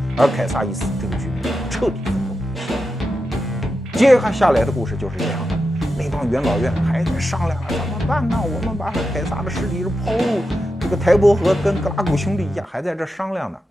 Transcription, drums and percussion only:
0.19 snare, open hi-hat
0.50 kick
0.81 kick, open hi-hat
1.12 kick
1.43 snare, open hi-hat
2.06 kick, open hi-hat
2.54 snare
2.68 snare, open hi-hat
3.00 kick
3.32 kick, open hi-hat
3.63 kick
3.94 snare, open hi-hat
4.56 kick, open hi-hat
5.18 snare, open hi-hat
5.50 kick
5.81 kick, open hi-hat
6.12 kick
6.43 snare, open hi-hat
7.06 kick, open hi-hat
7.69 snare, open hi-hat
8.00 kick
8.32 kick, open hi-hat
8.63 kick
8.94 snare, open hi-hat
9.56 kick, open hi-hat
10.05 snare
10.19 snare, open hi-hat
10.50 kick
10.81 kick, open hi-hat
11.13 kick
11.44 snare, open hi-hat
12.06 kick, open hi-hat

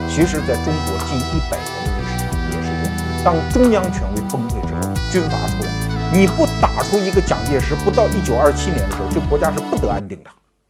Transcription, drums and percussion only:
0.21 kick, closed hi-hat, low conga, cabasa
0.35 closed hi-hat, cabasa
0.54 cabasa
0.87 closed hi-hat, cabasa
1.00 clap, closed hi-hat, cabasa
1.20 closed hi-hat, cabasa
1.33 kick
1.53 closed hi-hat, cabasa
1.67 closed hi-hat, cabasa
1.86 kick, closed hi-hat, cabasa
2.19 closed hi-hat, cabasa
2.32 kick, closed hi-hat, cabasa
2.52 closed hi-hat, cabasa
2.85 closed hi-hat, low conga, cabasa
2.98 closed hi-hat, cabasa
3.18 cabasa
3.51 kick, closed hi-hat, cabasa
3.64 clap, closed hi-hat, cabasa
3.84 closed hi-hat, low conga, cabasa
3.97 kick
4.17 closed hi-hat, low conga, cabasa
4.30 closed hi-hat, cabasa
4.49 kick, closed hi-hat, cabasa
4.83 closed hi-hat, cabasa
4.96 kick, closed hi-hat, cabasa
5.15 closed hi-hat, cabasa
5.48 kick, closed hi-hat, low conga, cabasa
5.62 closed hi-hat, cabasa
5.82 cabasa
6.14 closed hi-hat, cabasa
6.28 clap, closed hi-hat, cabasa
6.47 closed hi-hat, cabasa
6.61 kick
6.80 closed hi-hat, cabasa
6.94 closed hi-hat, cabasa
7.13 kick, closed hi-hat, cabasa
7.46 closed hi-hat, cabasa
7.60 kick, closed hi-hat, cabasa
7.80 closed hi-hat, cabasa
8.12 closed hi-hat, low conga, cabasa
8.26 closed hi-hat, cabasa
8.46 cabasa
8.78 kick, closed hi-hat, cabasa
8.92 clap, closed hi-hat, cabasa
9.11 closed hi-hat, low conga, cabasa
9.24 kick
9.44 closed hi-hat, low conga, cabasa
9.58 closed hi-hat, cabasa
9.77 kick, closed hi-hat, cabasa

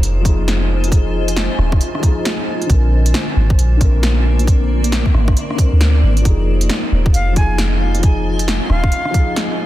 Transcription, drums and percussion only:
0.03 closed hi-hat
0.25 kick, cross-stick, closed hi-hat
0.48 snare, closed hi-hat
0.84 closed hi-hat
0.92 kick, closed hi-hat
1.28 closed hi-hat
1.36 snare, closed hi-hat
1.59 cross-stick
1.72 kick, cross-stick
1.81 closed hi-hat
1.95 cross-stick
2.03 kick, closed hi-hat
2.25 snare, closed hi-hat
2.62 closed hi-hat
2.70 kick, closed hi-hat
3.06 closed hi-hat
3.14 snare, closed hi-hat
3.50 kick
3.59 closed hi-hat
3.81 kick, cross-stick, closed hi-hat
4.03 snare, closed hi-hat
4.39 closed hi-hat
4.47 kick, closed hi-hat
4.84 closed hi-hat
4.92 snare, closed hi-hat
5.06 kick
5.14 cross-stick
5.28 kick, cross-stick
5.37 closed hi-hat
5.51 cross-stick
5.58 kick, closed hi-hat
5.81 snare, closed hi-hat
6.17 closed hi-hat
6.25 kick, closed hi-hat
6.61 closed hi-hat
6.69 snare, closed hi-hat
7.06 kick
7.14 closed hi-hat
7.36 kick, cross-stick, closed hi-hat
7.58 snare, closed hi-hat
7.95 closed hi-hat
8.03 kick, closed hi-hat
8.39 closed hi-hat
8.48 snare, closed hi-hat
8.70 cross-stick
8.84 kick, cross-stick
8.92 closed hi-hat
9.05 cross-stick
9.14 kick, closed hi-hat
9.36 snare, closed hi-hat

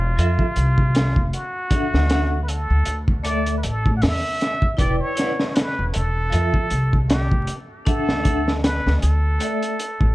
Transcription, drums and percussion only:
0.19 closed hi-hat
0.39 kick
0.56 closed hi-hat
0.78 kick
0.95 snare, closed hi-hat
1.16 kick
1.33 closed hi-hat
1.71 kick, closed hi-hat
1.94 snare
2.10 snare, closed hi-hat
2.48 closed hi-hat
2.85 closed hi-hat
3.08 kick
3.24 closed hi-hat
3.46 closed hi-hat
3.63 closed hi-hat
3.86 kick
4.02 snare, open hi-hat
4.41 snare, closed hi-hat
4.62 kick
4.79 kick, closed hi-hat
5.17 snare, closed hi-hat
5.39 snare
5.56 snare, closed hi-hat
5.94 closed hi-hat
6.32 closed hi-hat
6.54 kick
6.70 closed hi-hat
6.93 kick
7.10 snare, closed hi-hat
7.32 kick
7.47 closed hi-hat
7.86 kick, closed hi-hat
8.09 snare
8.25 kick, closed hi-hat
8.48 snare
8.64 snare, closed hi-hat
8.87 snare
9.02 closed hi-hat
9.40 closed hi-hat
9.63 closed hi-hat
9.79 closed hi-hat
10.01 kick

